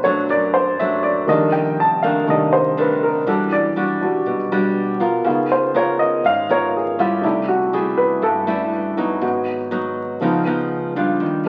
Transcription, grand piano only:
0.00 1.30 F#3 soft
0.00 1.27 A3 soft
0.00 1.28 D4 soft
0.00 1.29 B4 medium
0.00 0.54 C5 medium
0.00 0.28 C#5 medium
0.30 0.53 D5 medium
0.54 0.78 C5 medium
0.79 1.03 E5 medium
1.03 1.27 D5 medium
1.27 1.60 D#3 soft
1.27 1.61 G3 soft
1.27 1.61 A3 soft
1.27 1.61 D4 soft
1.27 1.52 D#5 medium
1.52 1.77 G5 medium
1.80 2.03 A5 medium
2.03 2.26 F5 medium
2.27 2.50 D#3 soft
2.27 2.50 G3 soft
2.27 2.50 A3 soft
2.27 2.50 D4 soft
2.27 2.53 D#5 medium
2.53 2.76 C5 medium
2.81 3.03 B4 soft
3.03 3.26 A#4 medium
3.28 3.52 A4 soft
3.52 3.67 D5 medium
4.01 4.34 G3 soft
4.01 4.34 D4 soft
4.01 4.35 F#4 soft
5.25 7.20 B3 soft
5.25 7.20 D#4 soft
5.25 6.99 F4 soft
5.52 5.75 C5 medium
5.76 6.00 C#5 medium
5.99 6.24 D#5 medium
6.26 6.49 F5 medium
6.51 6.75 C#5 medium
6.77 7.00 G#4 soft
7.00 7.24 F4 medium
7.22 7.57 A3 soft
7.22 7.57 D4 soft
7.22 7.24 D#4 soft
7.22 7.49 E4 medium
7.48 7.73 F#4 medium
7.74 7.98 G#4 medium
7.97 8.22 B4 medium
8.23 9.18 A4 medium
8.47 8.70 A3 soft
8.47 8.70 D4 soft
8.47 8.70 E4 soft
9.21 9.55 B3 soft
9.21 9.55 F#4 soft
10.21 10.92 F3 soft
10.21 10.92 B3 soft
10.21 10.93 D#4 soft

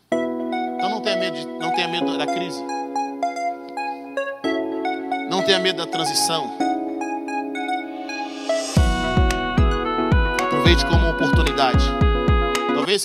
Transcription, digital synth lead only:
0.12 0.24 E5 loud
0.52 0.64 F#5 medium
0.79 0.91 F#5 medium
1.06 1.18 E5 medium
1.20 1.32 E5 medium
1.60 1.72 F#5 medium
1.74 2.12 G#5 medium
2.28 2.40 F5 medium
2.69 2.80 G#5 medium
2.96 3.07 G#5 medium
3.23 3.34 F5 medium
3.36 3.48 F5 medium
3.77 3.88 G#5 medium
4.17 4.29 C#5 medium
4.44 4.56 E5 loud
4.85 4.96 F#5 medium
5.12 5.23 F#5 medium
5.39 5.50 E5 medium
5.52 5.64 E5 medium
5.93 6.05 F#5 medium
6.06 6.45 G#5 medium
6.60 6.72 F#5 medium
7.01 7.13 G#5 medium
7.28 7.40 G#5 medium
7.55 7.67 F#5 medium
7.68 7.80 F#5 medium
8.09 8.21 G#5 medium
8.49 8.61 E5 medium

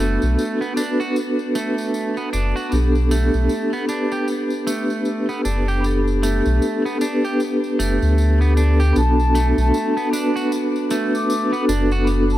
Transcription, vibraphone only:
0.00 0.72 B3 medium
0.00 0.73 D4 medium
0.00 0.74 F#4 medium
0.00 0.75 A4 loud
0.74 2.67 B3 medium
0.74 2.68 D4 medium
0.78 2.69 F#4 medium
0.78 2.70 B4 loud
2.69 3.84 B3 medium
2.69 3.85 D4 medium
2.69 3.86 G4 medium
2.75 3.87 A4 loud
3.86 5.79 B3 medium
3.86 5.80 D4 medium
3.86 5.81 G4 medium
3.92 5.82 B4 loud
5.81 6.95 B3 medium
5.81 6.96 D4 medium
5.81 6.97 G4 medium
5.86 6.98 A4 loud
6.99 8.35 B3 medium
6.99 8.36 D4 medium
6.99 8.37 G4 medium
7.05 8.38 B4 medium
8.40 8.91 B3 medium
8.40 8.92 D4 medium
8.40 8.92 G4 medium
8.40 8.93 A4 medium
8.93 10.07 B3 medium
8.93 10.08 D4 medium
8.93 10.09 F#4 medium
8.99 10.10 A4 loud
10.10 11.46 B3 medium
10.10 11.47 D4 medium
10.10 11.48 F#4 medium
10.16 11.49 B4 loud
11.51 12.03 B3 medium
11.51 12.03 D4 medium
11.51 12.04 F#4 medium
11.51 12.04 A4 medium
12.05 12.37 B3 loud
12.05 12.37 D4 medium
12.05 12.37 F#4 medium
12.11 12.37 A4 loud

